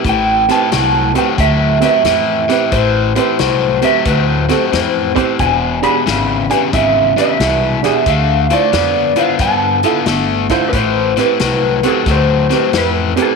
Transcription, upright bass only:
X:1
M:4/4
L:1/8
Q:"Swing" 1/4=90
K:Am
V:1 name="Upright bass" clef=bass
A,,,2 C,,2 D,,2 F,,2 | A,,,2 C,,2 D,,2 F,,2 | E,,,2 ^G,,,2 G,,,2 C,,2 | D,,2 F,,2 G,,2 G,,,2 |
A,,,2 C,,2 D,,2 F,,2 |]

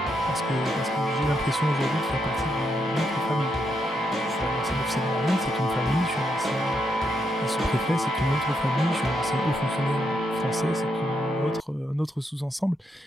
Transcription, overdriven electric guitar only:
X:1
M:4/4
L:1/16
Q:1/4=103
K:Am
V:1 name="Overdriven electric guitar"
[A,,E,A,CE]4 [A,,E,A,CE] [A,CE]2 [A,CE]2 [A,CE] [E,A,CE]2 [A,,E,A,CE] [A,CE] [E,A,CE] [A,CE] | [A,,E,A,CE]4 [A,,E,A,CE] [A,CE]2 [A,CE]2 [A,CE] [E,A,CE]2 [A,,E,A,CE] [A,CE] [E,A,CE] [A,CE] | [A,,E,A,CE]4 [A,,E,A,CE] [A,CE]2 [A,CE]2 [A,CE] [E,A,CE]2 [A,,E,A,CE] [A,CE] [E,A,CE] [A,CE] | [A,,E,A,CE]4 [A,,E,A,CE] [A,CE]2 [A,CE]2 [A,CE] [E,A,CE]2 [A,,E,A,CE] [A,CE] [A,,E,A,CE]2- |
[A,,E,A,CE]16 |]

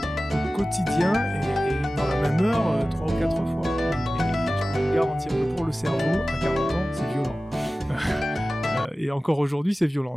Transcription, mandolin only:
X:1
M:4/4
L:1/8
Q:1/4=216
K:D
V:1 name="Mandolin"
d e f4 f a | g3 g2 f e d | f e c4- c z | z2 c d e c f e |
d e f4 z2 | z2 c d2 e2 c | d6 z2 | z3 g f d e c |]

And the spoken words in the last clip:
au quotidien et, et dans la même heure euh, trois ou quatre fois. Mhm. Et, je peux vous garantir que pour le cerveau, à 40 ans, c'est violent. Euh, et encore aujourd'hui, c'est violent.